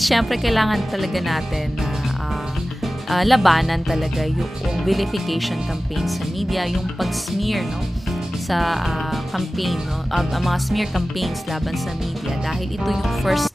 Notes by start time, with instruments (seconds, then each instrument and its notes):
Already playing: clean electric guitar D3
0.08 fingered electric bass F2
0.20 clean electric guitar F3 G#3 D4 F4, kick, open hi-hat, high conga, low conga, shekere
0.35 fingered electric bass A#1, closed hi-hat, shekere
0.47 fingered electric bass F1, clean electric guitar D#3 F3 G#3 C4 G4, kick, closed hi-hat, high conga, shekere
0.61 clean electric guitar D3
0.73 fingered electric bass F1, clean electric guitar D#3 G#3 C4 G4, snare, closed hi-hat, high conga, shekere
0.88 snare, closed hi-hat, shekere
0.99 clean electric guitar D#3 G#3 C4 G4, muted fingered electric bass stroke, closed hi-hat, high conga, shekere
1.13 fingered electric bass F2, snare, high conga
1.25 clean electric guitar C3 D#3 C4 G4, open hi-hat, low conga, shekere
1.40 fingered electric bass F1, clean electric guitar G#3 C4 G4, shekere
1.52 kick, closed hi-hat, high conga, shekere
1.66 kick, high conga
1.78 fingered electric bass C2, clean electric guitar D#3 G#3 C4 G4, kick, snare, closed hi-hat, low conga, shekere
1.93 snare, closed hi-hat, shekere
2.04 clean electric guitar C3, closed hi-hat, high conga, shekere
2.19 fingered electric bass C2
2.30 clean electric guitar D#3 G#3 C4 G4, kick, open hi-hat, high conga, low conga, shekere
2.44 fingered electric bass F1, shekere
2.56 clean electric guitar F3, kick, closed hi-hat, high conga, shekere
2.71 clean electric guitar D3
2.82 fingered electric bass F1, clean electric guitar D#3 G#3 C4 G4, snare, closed hi-hat, high conga, shekere
2.98 snare, closed hi-hat, shekere
3.08 clean electric guitar D#3, muted fingered electric bass stroke, closed hi-hat, high conga, shekere
3.22 fingered electric bass F2, kick, snare, high conga
3.34 clean electric guitar C3 D#3 G#3 C4 G4, open hi-hat, high conga, low conga, shekere
3.49 fingered electric bass F1, clean electric guitar G#3 C4 G4, snare, closed hi-hat, shekere
3.60 kick, closed hi-hat, high conga, low conga, shekere
3.76 kick
3.87 fingered electric bass C2, clean electric guitar D#3 G#3 G4, kick, closed hi-hat, low conga, shekere
4.02 closed hi-hat, shekere
4.12 clean electric guitar C3, snare, closed hi-hat, high conga, shekere
4.28 fingered electric bass C2
4.39 clean electric guitar D#3 G#3 C4 G4, kick, snare, open hi-hat, high conga, low conga, shekere
4.54 fingered electric bass F1, closed hi-hat, shekere
4.65 fingered electric bass A#1, clean electric guitar F3 G#3 D4 F4, kick, closed hi-hat, high conga, shekere
4.79 clean electric guitar D3
4.92 fingered electric bass A#1, clean electric guitar G#3 D4 F4, snare, closed hi-hat, high conga, shekere
5.06 closed hi-hat, shekere
5.17 clean electric guitar F3 G#3 D4 F4, muted fingered electric bass stroke, closed hi-hat, high conga, shekere
5.33 fingered electric bass A#2, high conga
5.43 clean electric guitar G#3 D4 F4, muted clean electric guitar stroke, open hi-hat, low conga, shekere
5.58 fingered electric bass A#1, clean electric guitar D4 F4, shekere
5.70 kick, closed hi-hat, high conga, low conga, shekere
5.85 kick
5.96 fingered electric bass F2, clean electric guitar F3 G#3 D4 F4, kick, closed hi-hat, shekere
6.11 closed hi-hat, shekere
6.22 clean electric guitar D3, closed hi-hat, high conga, shekere
6.38 fingered electric bass F2
6.48 clean electric guitar G#3 D4 F4, kick, snare, open hi-hat, high conga, low conga, shekere
6.64 fingered electric bass A#1, shekere
6.75 clean electric guitar F3, kick, closed hi-hat, high conga, shekere
6.89 clean electric guitar D3
7.01 fingered electric bass A#1, clean electric guitar G#3 D4 F4, snare, closed hi-hat, high conga, shekere
7.16 snare, closed hi-hat, shekere
7.28 clean electric guitar F3, muted fingered electric bass stroke, closed hi-hat, high conga, shekere
7.42 fingered electric bass A#2, kick, high conga
7.53 clean electric guitar D3 G#3 D4 F4, open hi-hat, high conga, low conga, shekere
7.68 fingered electric bass A#1, clean electric guitar D4 F4, closed hi-hat, shekere
7.81 kick, snare, closed hi-hat, high conga, low conga, shekere
7.95 kick, high conga
8.07 fingered electric bass F2, clean electric guitar F3 G#3 D4 F4, kick, closed hi-hat, low conga, shekere
8.22 closed hi-hat, shekere
8.34 clean electric guitar D3, closed hi-hat, high conga, shekere
8.48 fingered electric bass F2
8.60 clean electric guitar G#3 D4 F4, kick, open hi-hat, high conga, low conga, shekere
8.74 fingered electric bass A#1, closed hi-hat, shekere
8.85 fingered electric bass F1, clean electric guitar D#3 F3 G#3 C4 G4, kick, closed hi-hat, high conga, shekere
9.00 clean electric guitar D3
9.12 fingered electric bass F1, clean electric guitar D#3 C4 G4, snare, closed hi-hat, high conga, shekere
9.26 snare, closed hi-hat, shekere
9.38 clean electric guitar D#3, muted fingered electric bass stroke, closed hi-hat, high conga, shekere
9.53 fingered electric bass F2, snare, high conga
9.64 clean electric guitar C3 D#3 G#3 C4 G4, open hi-hat, high conga, low conga, shekere
9.79 fingered electric bass F1, shekere
9.90 kick, closed hi-hat, high conga, shekere
10.06 kick, high conga
10.16 fingered electric bass C2, clean electric guitar D#3 G#3 C4 G4, kick, snare, closed hi-hat, low conga, shekere
10.29 snare, closed hi-hat, shekere
10.42 clean electric guitar C3, snare, closed hi-hat, high conga, shekere
10.58 fingered electric bass C2
10.69 clean electric guitar D#3 G#3 C4, kick, open hi-hat, high conga, low conga, shekere
10.84 fingered electric bass F1, snare, shekere
10.95 clean electric guitar F3, kick, closed hi-hat, high conga, shekere
11.10 clean electric guitar D3
11.21 fingered electric bass F1, clean electric guitar D#3 G#3 C4 G4, snare, closed hi-hat, high conga, shekere
11.36 closed hi-hat, shekere
11.47 clean electric guitar D#3, muted fingered electric bass stroke, closed hi-hat, high conga, shekere
11.61 fingered electric bass F2, kick, snare, high conga
11.73 clean electric guitar C3 D#3 C4 G4, muted clean electric guitar stroke, open hi-hat, low conga, shekere
11.88 fingered electric bass F1, closed hi-hat, shekere
12.00 kick, snare, high conga, low conga, shekere
12.15 snare, high conga
12.25 fingered electric bass C2, clean electric guitar D#3 G#3 C4 G4, high tom, low conga, shekere
12.40 high tom, shekere
12.51 fingered electric bass C2, clean electric guitar C3, mid tom, high conga, shekere
12.66 mid tom
12.77 fingered electric bass A#1, clean electric guitar D#3 G#3 C4 G4, trombone G3, floor tom, low conga, shekere
12.93 floor tom, low conga, shekere
13.04 fingered electric bass A#1, clean electric guitar D3 F3 G#3 D4 F4, trombone A#3, kick, crash, low conga, shekere
13.18 clean electric guitar C3 G#3 D4 F4, kick, shekere
13.30 clean electric guitar F3 G#3 D4 F4, trombone D4, snare, closed hi-hat, shekere
13.45 fingered electric bass A#1, snare